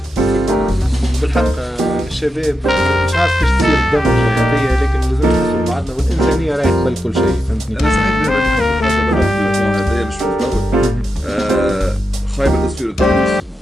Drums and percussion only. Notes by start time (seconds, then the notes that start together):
0.04 open hi-hat
0.16 open hi-hat
0.47 closed hi-hat
0.68 open hi-hat
0.81 open hi-hat
0.92 snare
1.03 snare
1.14 closed hi-hat
1.33 open hi-hat
1.46 open hi-hat
1.78 closed hi-hat
1.99 open hi-hat
2.11 open hi-hat
2.43 closed hi-hat
2.76 open hi-hat
3.08 closed hi-hat
3.28 open hi-hat
3.40 open hi-hat
3.60 kick, ride
4.05 open hi-hat
4.37 closed hi-hat
4.57 open hi-hat
4.70 open hi-hat
5.02 closed hi-hat
5.22 open hi-hat
5.34 open hi-hat
5.66 closed hi-hat
5.87 open hi-hat
5.99 open hi-hat
6.09 snare
6.21 snare
6.31 closed hi-hat
6.63 open hi-hat
6.96 closed hi-hat
7.16 open hi-hat
7.27 open hi-hat
7.48 kick
7.60 closed hi-hat
7.79 kick, ride
8.24 closed hi-hat
8.44 open hi-hat
8.57 open hi-hat
8.89 closed hi-hat
9.22 open hi-hat
9.54 closed hi-hat
9.74 open hi-hat
9.87 open hi-hat
10.19 closed hi-hat
10.39 snare, open hi-hat
10.52 open hi-hat
10.83 closed hi-hat
11.04 open hi-hat
11.16 open hi-hat
11.28 snare
11.38 snare
11.49 closed hi-hat
11.69 open hi-hat
11.81 open hi-hat
12.13 closed hi-hat
12.33 open hi-hat
12.45 open hi-hat
12.77 closed hi-hat
12.98 kick, ride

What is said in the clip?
بصفة عامة. وبالحق آه، الشباب م- مش عارف كيفاش تصير الدمغه هذيا لكن لازم نحسوا ببعضنا والإنسانية راهي قبل كل شيء فهمتني؟ أنا صحيت بها ربي حنقول حاجة بركة في ال point هذايا مش نطول آه خايبة تصوير تونس